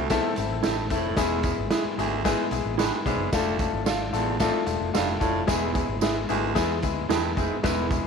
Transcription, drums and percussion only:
0.10 kick medium
0.10 snare medium
0.10 closed hi-hat medium
0.10 tambourine medium
0.36 closed hi-hat medium
0.36 tambourine soft
0.63 snare loud
0.63 closed hi-hat medium
0.63 tambourine medium
0.90 kick medium
0.90 snare soft
0.90 closed hi-hat medium
0.90 tambourine medium
1.17 kick medium
1.17 snare medium
1.17 closed hi-hat medium
1.17 tambourine loud
1.43 kick loud
1.43 closed hi-hat medium
1.43 tambourine medium
1.71 snare loud
1.71 closed hi-hat medium
1.71 tambourine loud
1.99 closed hi-hat medium
1.99 tambourine soft
2.25 kick medium
2.25 snare loud
2.25 closed hi-hat medium
2.25 tambourine medium
2.51 closed hi-hat medium
2.51 tambourine soft
2.79 snare medium
2.79 closed hi-hat medium
2.79 tambourine medium
3.06 kick medium
3.06 closed hi-hat medium
3.06 tambourine medium
3.33 kick loud
3.33 snare loud
3.33 closed hi-hat medium
3.33 tambourine loud
3.59 kick loud
3.59 closed hi-hat medium
3.59 tambourine soft
3.86 snare medium
3.86 closed hi-hat medium
3.86 tambourine loud
4.14 closed hi-hat medium
4.14 tambourine soft
4.40 kick medium
4.40 snare loud
4.40 closed hi-hat medium
4.40 tambourine medium
4.66 closed hi-hat medium
4.66 tambourine medium
4.95 snare loud
4.95 closed hi-hat medium
4.95 tambourine medium
5.21 kick medium
5.21 closed hi-hat medium
5.21 tambourine soft
5.48 kick medium
5.48 snare loud
5.48 closed hi-hat medium
5.48 tambourine loud
5.75 kick loud
5.75 closed hi-hat medium
5.75 tambourine soft
6.01 snare medium
6.01 closed hi-hat medium
6.01 tambourine loud
6.29 closed hi-hat medium
6.29 tambourine soft
6.56 kick medium
6.56 snare medium
6.56 closed hi-hat medium
6.56 tambourine medium
6.82 kick medium
6.82 closed hi-hat medium
6.82 tambourine soft
7.10 snare loud
7.10 closed hi-hat medium
7.10 tambourine medium
7.37 kick medium
7.37 closed hi-hat medium
7.37 tambourine medium
7.64 kick loud
7.64 snare loud
7.64 closed hi-hat medium
7.64 tambourine medium
7.91 kick loud
7.91 closed hi-hat medium
7.91 tambourine soft

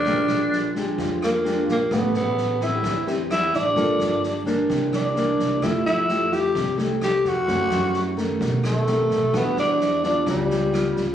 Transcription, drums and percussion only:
0.05 kick medium
0.05 snare soft
0.28 cross-stick medium
0.28 snare soft
0.52 snare soft
0.75 kick soft
0.75 snare soft
0.98 kick medium
0.98 snare soft
1.22 cross-stick medium
1.22 snare soft
1.45 snare soft
1.68 kick soft
1.68 snare soft
1.91 kick medium
1.91 cross-stick medium
1.91 snare soft
2.14 snare soft
2.38 snare soft
2.61 kick soft
2.61 snare soft
2.84 kick medium
2.84 cross-stick medium
2.84 snare soft
3.07 snare soft
3.31 cross-stick medium
3.31 snare soft
3.53 kick soft
3.53 snare soft
3.76 kick medium
3.76 snare soft
4.00 cross-stick soft
4.00 snare soft
4.23 snare soft
4.46 kick soft
4.46 snare soft
4.70 kick medium
4.70 snare soft
4.93 cross-stick medium
4.93 snare soft
5.16 snare soft
5.39 kick soft
5.39 snare soft
5.62 kick medium
5.62 cross-stick medium
5.62 snare soft
5.86 snare soft
6.08 snare soft
6.32 kick soft
6.32 snare soft
6.55 kick medium
6.55 cross-stick medium
6.55 snare soft
6.78 snare soft
7.01 cross-stick medium
7.01 snare soft
7.25 kick soft
7.25 snare soft
7.48 kick medium
7.48 snare soft
7.70 cross-stick medium
7.70 snare soft
7.94 snare soft
8.17 kick soft
8.17 snare soft
8.40 kick medium
8.40 snare soft
8.63 cross-stick medium
8.63 snare soft
8.87 snare soft
9.10 kick soft
9.10 snare soft
9.34 kick medium
9.34 cross-stick medium
9.34 snare soft
9.57 snare soft
9.80 snare soft
10.03 kick soft
10.03 snare soft
10.26 kick medium
10.26 cross-stick medium
10.26 snare soft
10.50 snare soft
10.74 cross-stick medium
10.74 snare soft
10.96 kick soft
10.96 snare soft

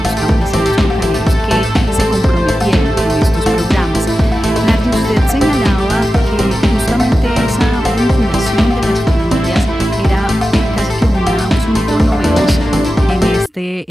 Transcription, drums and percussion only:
0.05 open hi-hat loud
0.05 low woodblock soft
0.17 tambourine medium
0.28 kick loud
0.28 tambourine medium
0.41 tambourine soft
0.53 open hi-hat loud
0.66 open hi-hat medium
0.66 tambourine medium
0.78 kick loud
0.78 snare loud
0.78 tambourine medium
0.90 tambourine soft
0.90 low woodblock medium
1.02 open hi-hat loud
1.14 tambourine medium
1.26 kick loud
1.26 tambourine medium
1.39 tambourine soft
1.51 open hi-hat loud
1.63 tambourine medium
1.75 kick loud
1.75 snare loud
1.75 tambourine medium
1.75 low woodblock soft
1.87 tambourine soft
2.00 open hi-hat loud
2.13 tambourine medium
2.24 kick loud
2.24 tambourine medium
2.37 tambourine soft
2.49 open hi-hat loud
2.60 tambourine medium
2.60 low woodblock medium
2.72 kick loud
2.72 snare loud
2.72 tambourine medium
2.85 tambourine soft
2.97 open hi-hat loud
3.10 tambourine medium
3.21 kick loud
3.21 tambourine medium
3.34 tambourine soft
3.46 open hi-hat loud
3.46 low woodblock soft
3.58 tambourine medium
3.70 kick loud
3.70 snare loud
3.70 tambourine medium
3.82 tambourine soft
3.95 open hi-hat loud
4.07 tambourine medium
4.19 kick loud
4.19 tambourine medium
4.32 tambourine soft
4.32 low woodblock medium
4.44 open hi-hat loud
4.56 open hi-hat medium
4.56 tambourine medium
4.68 kick loud
4.68 snare loud
4.68 tambourine medium
4.81 tambourine soft
4.92 open hi-hat loud
5.04 tambourine medium
5.16 kick loud
5.16 tambourine medium
5.28 tambourine soft
5.28 low woodblock medium
5.41 open hi-hat loud
5.53 tambourine medium
5.65 kick loud
5.65 snare loud
5.65 tambourine medium
5.78 tambourine soft
5.90 open hi-hat loud
6.02 tambourine medium
6.14 kick loud
6.14 tambourine medium
6.14 low woodblock medium
6.27 tambourine soft
6.39 open hi-hat loud
6.51 tambourine medium
6.63 kick loud
6.63 snare loud
6.75 tambourine soft
6.88 open hi-hat loud
7.00 tambourine medium
7.00 low woodblock medium
7.12 kick loud
7.12 tambourine medium
7.24 tambourine soft
7.36 open hi-hat loud
7.48 tambourine medium
7.60 kick loud
7.60 snare loud
7.60 tambourine medium
7.73 tambourine soft
7.85 open hi-hat loud
7.85 low woodblock medium
7.98 tambourine medium
8.09 kick loud
8.09 tambourine medium
8.22 tambourine soft
8.34 open hi-hat loud
8.46 open hi-hat medium
8.46 tambourine medium
8.58 kick loud
8.58 snare loud
8.58 tambourine medium
8.71 tambourine soft
8.71 low woodblock medium
8.83 open hi-hat loud
8.95 tambourine medium
9.07 kick loud
9.07 tambourine medium
9.19 tambourine soft
9.31 open hi-hat loud
9.44 tambourine medium
9.56 kick loud
9.56 snare loud
9.56 tambourine medium
9.56 low woodblock medium
9.67 tambourine soft
9.80 open hi-hat loud
9.93 tambourine medium
10.05 kick loud
10.05 tambourine medium
10.17 tambourine soft
10.29 open hi-hat loud
10.41 tambourine medium
10.41 low woodblock medium
10.53 kick loud
10.53 snare loud
10.53 tambourine medium
10.65 tambourine soft
10.78 open hi-hat loud
10.90 tambourine medium
11.02 kick loud
11.02 tambourine medium
11.15 tambourine soft
11.27 open hi-hat loud
11.27 low woodblock medium
11.39 tambourine medium
11.51 kick loud
11.51 snare loud
11.51 tambourine medium
11.63 tambourine soft
11.75 open hi-hat loud
11.88 tambourine medium
12.00 kick loud
12.00 tambourine medium
12.12 tambourine soft
12.12 low woodblock medium
12.24 open hi-hat loud
12.36 open hi-hat medium
12.36 tambourine medium
12.48 kick loud
12.48 snare loud
12.48 tambourine medium
12.61 tambourine soft
12.73 open hi-hat loud
12.84 tambourine medium
12.97 kick loud
12.97 tambourine medium
13.09 tambourine soft
13.09 low woodblock medium
13.22 open hi-hat loud
13.34 tambourine medium

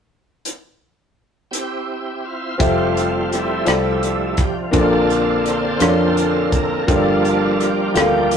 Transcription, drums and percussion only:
0.45 closed hi-hat soft
1.53 closed hi-hat soft
2.60 kick medium
2.60 closed hi-hat medium
2.97 closed hi-hat soft
3.32 cross-stick soft
3.32 closed hi-hat soft
3.66 cross-stick medium
3.66 closed hi-hat medium
4.03 closed hi-hat soft
4.37 kick medium
4.37 closed hi-hat soft
4.73 kick medium
4.73 closed hi-hat medium
5.10 closed hi-hat soft
5.46 cross-stick soft
5.46 closed hi-hat soft
5.80 cross-stick medium
5.80 closed hi-hat medium
6.17 closed hi-hat soft
6.52 kick medium
6.52 closed hi-hat soft
6.88 kick medium
6.88 closed hi-hat medium
7.25 closed hi-hat soft
7.60 cross-stick soft
7.60 closed hi-hat soft
7.96 cross-stick medium
7.96 closed hi-hat medium
8.31 closed hi-hat soft

